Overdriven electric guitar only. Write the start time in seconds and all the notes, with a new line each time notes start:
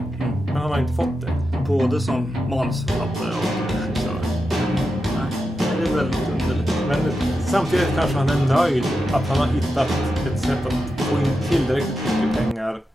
Already playing: E2 B2
0.21 E2 C#3
0.48 E2 C#3
0.74 E2 B2
1.01 E2 B2
1.28 E2 C#3
1.54 E2 C#3
1.80 E2 B2
2.08 E2 B2
2.36 E2 C#3
2.63 E2 C#3
2.89 A2 E3
3.16 A2 E3
3.42 A2 F#3
3.69 A2 F#3
3.96 A2 E3
4.23 A2 E3
4.51 A2 F#3
4.78 A2 F#3
5.05 A2 E3
5.32 A2 E3
5.59 A2 F#3
5.87 A2 F#3
6.12 A2 E3
6.40 A2 E3
6.67 A2 F#3
6.94 A2 F#3
7.20 E2 B2
7.47 E2 B2
7.74 E2 C#3
8.01 E2 C#3
8.27 E2 B2
8.53 E2 B2
8.80 E2 C#3
9.07 E2 C#3
9.35 E2 B2
9.63 E2 B2
9.89 E2 C#3
10.16 E2 C#3
10.43 E2 B2
10.70 E2 B2
10.98 E2 C#3
11.26 E2 C#3
11.52 C3 G3
11.80 C3 G3
12.07 C3 A3
12.35 C3 A3